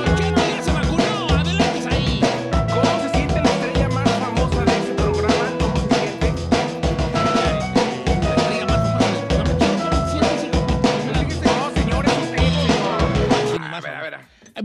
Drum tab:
CC |------------------------|------------------------|------------------------|------------------------|
RD |------------------------|------------------------|------------------------|------------------------|
HH |x--x--x--x--x--x--x--x--|x--x--x--x--x--x--x--x--|x--x--x--x--x--x--x--x--|x--x--x--x--x--x--x--x--|
SD |------o-----------o-----|------o-----------o-----|---o--o-----o-----o--o--|------o-----------o-----|
BD |o-----------o--o--------|o-----------o--o--------|o-----------o--o--------|o-----------o--o--------|

CC |------------------------|------------------------|------------------------|------------------------|
RD |------------------------|------------------------|------------------------|------------------------|
HH |x--x--x--x--x--x--x--x--|x--x--x--x--x--x--------|x--x--x--x--x--x--x--x--|x--x--x--x--x--x--x--x--|
SD |------o-----o-----o-----|------o-----o--o--o-o-o-|------o--------o--o-----|------o-----------o--o--|
BD |o-----------o--o--------|o-----------o--o--------|o-----------o--o--------|o-----------o--o--------|

CC |------------------------|------------------------|x-----------------------|
RD |------------------------|------------------------|---x--x--x--x--x--x--x--|
HH |x--x--x--x--x--x--x--x--|x--x--x--x--x--x--x--x--|------------------------|
SD |------o-----------o-----|------o-----------o-----|------o--------o--o--o--|
BD |o-----------o--o--------|o-----------o--o--------|o-----------o--o--------|